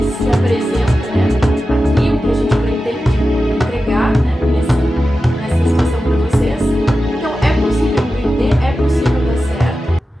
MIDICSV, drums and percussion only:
0, 0, Header, 1, 3, 480
1, 0, Start_track
1, 0, Tempo, 545455
1, 1732, Time_signature, 4, 2, 24, 8
1, 8789, End_track
2, 0, Start_track
2, 0, Title_t, "Cajon"
2, 54, Note_on_c, 9, 38, 41
2, 142, Note_off_c, 9, 38, 0
2, 182, Note_on_c, 9, 38, 32
2, 270, Note_off_c, 9, 38, 0
2, 290, Note_on_c, 9, 36, 114
2, 295, Note_on_c, 9, 38, 109
2, 305, Note_off_c, 9, 38, 0
2, 305, Note_on_c, 9, 38, 90
2, 378, Note_off_c, 9, 36, 0
2, 393, Note_off_c, 9, 38, 0
2, 534, Note_on_c, 9, 38, 41
2, 622, Note_off_c, 9, 38, 0
2, 656, Note_on_c, 9, 38, 28
2, 744, Note_off_c, 9, 38, 0
2, 772, Note_on_c, 9, 36, 102
2, 860, Note_off_c, 9, 36, 0
2, 901, Note_on_c, 9, 38, 18
2, 989, Note_off_c, 9, 38, 0
2, 1009, Note_on_c, 9, 38, 39
2, 1097, Note_off_c, 9, 38, 0
2, 1139, Note_on_c, 9, 38, 28
2, 1227, Note_off_c, 9, 38, 0
2, 1253, Note_on_c, 9, 36, 120
2, 1256, Note_on_c, 9, 38, 122
2, 1265, Note_off_c, 9, 38, 0
2, 1265, Note_on_c, 9, 38, 89
2, 1341, Note_off_c, 9, 36, 0
2, 1353, Note_off_c, 9, 38, 0
2, 1381, Note_on_c, 9, 38, 21
2, 1469, Note_off_c, 9, 38, 0
2, 1622, Note_on_c, 9, 38, 29
2, 1710, Note_off_c, 9, 38, 0
2, 1732, Note_on_c, 9, 36, 119
2, 1820, Note_off_c, 9, 36, 0
2, 1973, Note_on_c, 9, 38, 39
2, 2061, Note_off_c, 9, 38, 0
2, 2103, Note_on_c, 9, 38, 29
2, 2191, Note_off_c, 9, 38, 0
2, 2210, Note_on_c, 9, 36, 97
2, 2216, Note_on_c, 9, 38, 105
2, 2226, Note_off_c, 9, 38, 0
2, 2226, Note_on_c, 9, 38, 84
2, 2298, Note_off_c, 9, 36, 0
2, 2314, Note_off_c, 9, 38, 0
2, 2345, Note_on_c, 9, 38, 19
2, 2433, Note_off_c, 9, 38, 0
2, 2457, Note_on_c, 9, 38, 41
2, 2545, Note_off_c, 9, 38, 0
2, 2579, Note_on_c, 9, 38, 27
2, 2667, Note_off_c, 9, 38, 0
2, 2692, Note_on_c, 9, 36, 106
2, 2780, Note_off_c, 9, 36, 0
2, 2821, Note_on_c, 9, 38, 17
2, 2909, Note_off_c, 9, 38, 0
2, 2931, Note_on_c, 9, 38, 40
2, 3019, Note_off_c, 9, 38, 0
2, 3059, Note_on_c, 9, 38, 26
2, 3147, Note_off_c, 9, 38, 0
2, 3173, Note_on_c, 9, 36, 100
2, 3176, Note_on_c, 9, 38, 108
2, 3185, Note_off_c, 9, 38, 0
2, 3185, Note_on_c, 9, 38, 98
2, 3261, Note_off_c, 9, 36, 0
2, 3273, Note_off_c, 9, 38, 0
2, 3301, Note_on_c, 9, 38, 20
2, 3389, Note_off_c, 9, 38, 0
2, 3541, Note_on_c, 9, 38, 25
2, 3629, Note_off_c, 9, 38, 0
2, 3652, Note_on_c, 9, 36, 104
2, 3740, Note_off_c, 9, 36, 0
2, 3895, Note_on_c, 9, 38, 41
2, 3983, Note_off_c, 9, 38, 0
2, 4023, Note_on_c, 9, 38, 31
2, 4111, Note_off_c, 9, 38, 0
2, 4130, Note_on_c, 9, 36, 106
2, 4136, Note_on_c, 9, 38, 113
2, 4146, Note_off_c, 9, 38, 0
2, 4146, Note_on_c, 9, 38, 84
2, 4218, Note_off_c, 9, 36, 0
2, 4234, Note_off_c, 9, 38, 0
2, 4265, Note_on_c, 9, 38, 18
2, 4353, Note_off_c, 9, 38, 0
2, 4375, Note_on_c, 9, 38, 39
2, 4463, Note_off_c, 9, 38, 0
2, 4496, Note_on_c, 9, 38, 28
2, 4584, Note_off_c, 9, 38, 0
2, 4612, Note_on_c, 9, 36, 104
2, 4700, Note_off_c, 9, 36, 0
2, 4740, Note_on_c, 9, 38, 18
2, 4828, Note_off_c, 9, 38, 0
2, 4851, Note_on_c, 9, 38, 35
2, 4939, Note_off_c, 9, 38, 0
2, 4979, Note_on_c, 9, 38, 28
2, 5067, Note_off_c, 9, 38, 0
2, 5093, Note_on_c, 9, 36, 97
2, 5096, Note_on_c, 9, 38, 112
2, 5106, Note_off_c, 9, 38, 0
2, 5106, Note_on_c, 9, 38, 90
2, 5181, Note_off_c, 9, 36, 0
2, 5194, Note_off_c, 9, 38, 0
2, 5221, Note_on_c, 9, 38, 20
2, 5309, Note_off_c, 9, 38, 0
2, 5462, Note_on_c, 9, 38, 30
2, 5550, Note_off_c, 9, 38, 0
2, 5572, Note_on_c, 9, 36, 114
2, 5660, Note_off_c, 9, 36, 0
2, 5815, Note_on_c, 9, 38, 41
2, 5903, Note_off_c, 9, 38, 0
2, 5944, Note_on_c, 9, 38, 30
2, 6032, Note_off_c, 9, 38, 0
2, 6050, Note_on_c, 9, 36, 102
2, 6056, Note_on_c, 9, 38, 116
2, 6066, Note_off_c, 9, 38, 0
2, 6066, Note_on_c, 9, 38, 91
2, 6138, Note_off_c, 9, 36, 0
2, 6154, Note_off_c, 9, 38, 0
2, 6184, Note_on_c, 9, 38, 21
2, 6272, Note_off_c, 9, 38, 0
2, 6296, Note_on_c, 9, 38, 45
2, 6384, Note_off_c, 9, 38, 0
2, 6416, Note_on_c, 9, 38, 28
2, 6504, Note_off_c, 9, 38, 0
2, 6532, Note_on_c, 9, 36, 103
2, 6620, Note_off_c, 9, 36, 0
2, 6769, Note_on_c, 9, 38, 39
2, 6857, Note_off_c, 9, 38, 0
2, 6897, Note_on_c, 9, 38, 27
2, 6985, Note_off_c, 9, 38, 0
2, 7014, Note_on_c, 9, 36, 99
2, 7018, Note_on_c, 9, 38, 103
2, 7027, Note_off_c, 9, 38, 0
2, 7027, Note_on_c, 9, 38, 86
2, 7102, Note_off_c, 9, 36, 0
2, 7115, Note_off_c, 9, 38, 0
2, 7143, Note_on_c, 9, 38, 22
2, 7231, Note_off_c, 9, 38, 0
2, 7382, Note_on_c, 9, 38, 27
2, 7470, Note_off_c, 9, 38, 0
2, 7492, Note_on_c, 9, 36, 115
2, 7580, Note_off_c, 9, 36, 0
2, 7624, Note_on_c, 9, 38, 20
2, 7712, Note_off_c, 9, 38, 0
2, 7733, Note_on_c, 9, 38, 42
2, 7821, Note_off_c, 9, 38, 0
2, 7861, Note_on_c, 9, 38, 30
2, 7949, Note_off_c, 9, 38, 0
2, 7970, Note_on_c, 9, 36, 105
2, 7975, Note_on_c, 9, 38, 99
2, 7984, Note_off_c, 9, 38, 0
2, 7984, Note_on_c, 9, 38, 86
2, 8058, Note_off_c, 9, 36, 0
2, 8072, Note_off_c, 9, 38, 0
2, 8214, Note_on_c, 9, 38, 36
2, 8302, Note_off_c, 9, 38, 0
2, 8336, Note_on_c, 9, 38, 27
2, 8424, Note_off_c, 9, 38, 0
2, 8452, Note_on_c, 9, 36, 107
2, 8540, Note_off_c, 9, 36, 0
2, 8580, Note_on_c, 9, 38, 19
2, 8668, Note_off_c, 9, 38, 0
2, 8689, Note_on_c, 9, 38, 36
2, 8777, Note_off_c, 9, 38, 0
2, 8789, End_track
3, 0, Start_track
3, 0, Title_t, "Drums"
3, 184, Note_on_c, 9, 82, 64
3, 272, Note_off_c, 9, 82, 0
3, 295, Note_on_c, 9, 82, 85
3, 383, Note_off_c, 9, 82, 0
3, 416, Note_on_c, 9, 82, 55
3, 504, Note_off_c, 9, 82, 0
3, 536, Note_on_c, 9, 82, 59
3, 624, Note_off_c, 9, 82, 0
3, 653, Note_on_c, 9, 82, 59
3, 741, Note_off_c, 9, 82, 0
3, 773, Note_on_c, 9, 82, 79
3, 861, Note_off_c, 9, 82, 0
3, 908, Note_on_c, 9, 82, 56
3, 996, Note_off_c, 9, 82, 0
3, 1145, Note_on_c, 9, 82, 59
3, 1233, Note_off_c, 9, 82, 0
3, 1258, Note_on_c, 9, 82, 68
3, 1346, Note_off_c, 9, 82, 0
3, 1383, Note_on_c, 9, 82, 55
3, 1471, Note_off_c, 9, 82, 0
3, 1632, Note_on_c, 9, 82, 48
3, 1720, Note_off_c, 9, 82, 0
3, 8789, End_track
0, 0, End_of_file